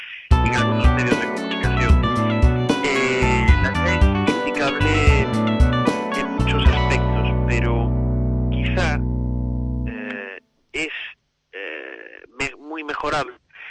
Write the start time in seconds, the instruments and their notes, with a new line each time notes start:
0.31 picked electric bass B1, clean electric guitar B2 A4, kick, closed hi-hat
0.44 picked electric bass B2
0.57 picked electric bass A2, clean electric guitar D4 D5, closed hi-hat
0.72 clean electric guitar B4
0.84 picked electric bass B2, clean electric guitar F#3 F#4 G4, kick, closed hi-hat
0.98 clean electric guitar F#4
1.11 clean electric guitar A3 B4, snare, closed hi-hat
1.37 clean electric guitar F#2 A4, closed hi-hat
1.51 clean electric guitar C#5
1.63 picked electric bass B1, clean electric guitar F#4 B4, closed hi-hat
1.77 clean electric guitar A4 E5
1.89 picked electric bass B1, clean electric guitar B2, kick, closed hi-hat
2.03 picked electric bass B2, clean electric guitar D5
2.16 picked electric bass A2, clean electric guitar D4, closed hi-hat
2.30 clean electric guitar E5
2.42 picked electric bass B2, clean electric guitar F#3 F#4, kick, closed hi-hat
2.56 clean electric guitar D5
2.69 clean electric guitar C#3 B4, snare, closed hi-hat
2.95 clean electric guitar B2 C#5, closed hi-hat
3.08 clean electric guitar B4
3.22 picked electric bass B1, clean electric guitar A2 A4, closed hi-hat
3.48 picked electric bass G1, clean electric guitar G2 B4, kick, closed hi-hat
3.62 picked electric bass G2
3.75 picked electric bass E2, clean electric guitar D4 D5, closed hi-hat
3.88 clean electric guitar B4
4.01 picked electric bass G2, clean electric guitar G3 G4, kick, closed hi-hat
4.15 clean electric guitar F#4
4.27 clean electric guitar B3 B4, snare, closed hi-hat
4.54 clean electric guitar D3 A4, closed hi-hat
4.67 clean electric guitar C#5
4.81 picked electric bass G1, clean electric guitar F#4 B4, closed hi-hat
4.95 clean electric guitar E5
5.07 picked electric bass B1, clean electric guitar B2 F#3 A3 D4 A4, kick, closed hi-hat
5.19 picked electric bass B2, clean electric guitar D5
5.33 picked electric bass A2, clean electric guitar D4, closed hi-hat
5.47 clean electric guitar E5
5.60 picked electric bass B2, clean electric guitar F#3 F#4, kick, closed hi-hat
5.73 clean electric guitar D5
5.85 clean electric guitar A3 B4, snare, closed hi-hat
6.12 clean electric guitar F#2 C#5, closed hi-hat
6.25 clean electric guitar B4
6.38 picked electric bass B1, clean electric guitar A4, closed hi-hat
6.65 picked electric bass B1, clean electric guitar B2 F#3 B4, kick, crash
6.69 clean electric guitar A3 D4 D5
6.73 clean electric guitar A4 F#5
6.77 clean electric guitar B5